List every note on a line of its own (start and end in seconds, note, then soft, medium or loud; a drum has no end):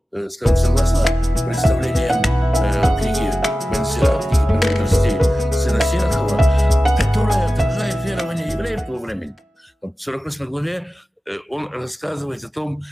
0.45 1.32 E1 medium
0.45 0.75 E3 medium
0.45 1.07 B4 medium
0.45 0.74 E5 medium
0.45 kick loud
0.45 cabasa medium
0.63 1.22 B3 medium
0.63 cabasa soft
0.76 1.05 E3 medium
0.76 1.04 E6 medium
0.76 cabasa medium
0.93 1.52 E4 medium
0.93 cabasa soft
0.96 cabasa soft
0.98 cabasa soft
1.01 cabasa soft
1.03 1.55 E5 medium
1.03 cabasa soft
1.06 1.34 E3 medium
1.06 finger snap medium
1.06 cabasa soft
1.23 1.82 B3 medium
1.23 cabasa soft
1.35 1.60 B1 medium
1.35 1.65 E3 medium
1.35 1.54 E5 medium
1.35 cabasa medium
1.52 2.41 E4 medium
1.52 cabasa soft
1.57 1.64 F#5 medium
1.64 2.21 E1 medium
1.64 1.94 E3 medium
1.64 2.07 E5 medium
1.64 1.94 E5 medium
1.64 kick loud
1.64 cabasa soft
1.82 2.12 B3 medium
1.82 cabasa soft
1.95 2.24 E3 medium
1.95 2.23 B4 loud
1.95 kick medium
1.95 cabasa medium
2.10 2.71 B3 medium
2.10 2.55 F#5 loud
2.10 cabasa soft
2.24 2.84 B1 medium
2.24 2.54 E3 medium
2.24 2.53 B5 medium
2.24 finger snap medium
2.24 cabasa medium
2.42 3.98 E4 medium
2.53 2.89 E3 medium
2.53 2.81 E5 medium
2.53 2.83 G#5 medium
2.53 cabasa medium
2.72 4.58 B3 medium
2.72 cabasa soft
2.83 3.40 F#1 medium
2.83 3.13 C#3 medium
2.83 3.12 E5 medium
2.83 3.39 F#5 loud
2.83 kick loud
2.83 cabasa medium
3.01 3.89 A3 medium
3.01 cabasa soft
3.14 3.43 C#3 medium
3.14 3.32 G#5 medium
3.14 cabasa medium
3.30 3.48 F#3 medium
3.30 cabasa soft
3.43 3.72 C#3 medium
3.43 4.04 E5 medium
3.43 3.72 B5 medium
3.43 finger snap medium
3.43 cabasa medium
3.60 3.78 F#3 medium
3.60 cabasa soft
3.72 3.98 C#2 medium
3.72 4.02 C#3 medium
3.72 4.01 E5 medium
3.72 cabasa medium
3.89 4.49 A3 medium
3.89 cabasa soft
4.02 4.31 C#3 medium
4.02 4.58 C#5 medium
4.02 4.32 E5 medium
4.02 kick loud
4.02 cabasa medium
4.19 4.38 F#3 medium
4.19 cabasa soft
4.32 4.46 C#2 medium
4.32 4.62 C#3 medium
4.32 4.61 E6 loud
4.32 kick medium
4.32 cabasa medium
4.49 4.88 F#1 medium
4.49 5.74 A3 medium
4.61 4.91 C#3 medium
4.61 4.91 B4 medium
4.61 4.90 E5 medium
4.61 finger snap medium
4.61 cabasa medium
4.65 finger snap medium
4.67 finger snap medium
4.70 finger snap medium
4.72 finger snap soft
4.76 4.97 F#3 medium
4.76 finger snap soft
4.91 5.05 F#1 loud
4.91 5.20 C#3 medium
4.91 5.18 B4 medium
4.91 5.10 E5 loud
4.91 kick medium
4.91 cabasa medium
5.09 5.27 F#3 medium
5.09 cabasa soft
5.20 6.07 C#2 medium
5.20 5.50 C#3 medium
5.20 5.82 B4 medium
5.20 5.50 E5 medium
5.20 kick loud
5.20 cabasa medium
5.39 5.97 B3 medium
5.39 cabasa soft
5.52 5.80 C#3 medium
5.52 5.80 B4 medium
5.52 cabasa medium
5.68 6.27 G#3 medium
5.68 cabasa medium
5.80 6.10 C#3 medium
5.80 6.37 E5 medium
5.80 6.09 B5 loud
5.80 finger snap medium
5.80 cabasa soft
5.98 6.87 B3 medium
5.98 cabasa soft
6.10 6.36 G#1 medium
6.10 6.39 C#3 medium
6.10 6.39 G#5 medium
6.10 cabasa medium
6.28 6.56 G#3 medium
6.28 cabasa medium
6.39 6.96 C#2 medium
6.39 6.69 C#3 medium
6.39 6.83 E5 loud
6.39 6.68 E5 medium
6.39 kick loud
6.39 cabasa medium
6.57 7.16 G#3 medium
6.57 cabasa soft
6.69 7.00 C#3 medium
6.69 6.88 G#5 loud
6.69 kick medium
6.69 cabasa medium
6.85 7.47 B3 medium
6.85 7.30 F#5 loud
6.85 cabasa soft
6.99 7.55 G#1 medium
6.99 7.29 C#3 medium
6.99 7.28 B5 medium
6.99 finger snap medium
6.99 cabasa medium
7.17 7.64 G#3 medium
7.30 7.64 C#3 medium
7.30 7.58 E5 loud
7.30 7.60 G#5 loud
7.30 cabasa medium
7.47 7.76 B3 loud
7.47 cabasa soft
7.58 8.15 B1 medium
7.58 7.89 E3 medium
7.58 8.16 E5 loud
7.58 kick loud
7.58 cabasa medium
7.77 8.06 B3 medium
7.77 cabasa soft
7.90 8.18 E3 medium
7.90 8.18 E6 medium
7.90 cabasa medium
8.07 8.64 B3 medium
8.07 cabasa soft
8.18 8.47 E3 medium
8.18 8.74 E5 medium
8.18 finger snap medium
8.18 cabasa medium
8.36 8.94 E4 medium
8.36 cabasa medium
8.47 8.73 F#1 medium
8.47 8.77 E3 medium
8.47 8.67 E5 loud
8.47 cabasa medium
8.65 9.24 B3 medium
8.65 cabasa soft
8.78 9.07 E3 medium
8.78 9.07 E5 medium
8.78 9.39 F#5 loud
8.78 kick loud
8.78 cabasa medium
8.95 9.84 E4 medium
8.95 cabasa soft
8.97 cabasa soft
9.00 cabasa soft
9.03 cabasa soft
9.06 9.21 E2 medium
9.06 9.36 E3 medium
9.06 kick loud
9.06 cabasa soft
9.09 9.27 E6 loud
9.09 cabasa medium
9.24 9.35 F#1 medium
9.24 9.54 B3 medium
9.24 cabasa soft
9.38 9.67 E3 medium
9.38 9.81 E5 medium
9.38 9.67 E6 loud
9.38 finger snap medium
9.38 cabasa medium
9.54 11.41 B3 medium
9.54 cabasa soft
9.67 10.02 E3 medium
9.67 9.96 E6 medium
9.67 kick medium
9.67 cabasa medium
9.85 11.42 E4 medium
9.85 cabasa soft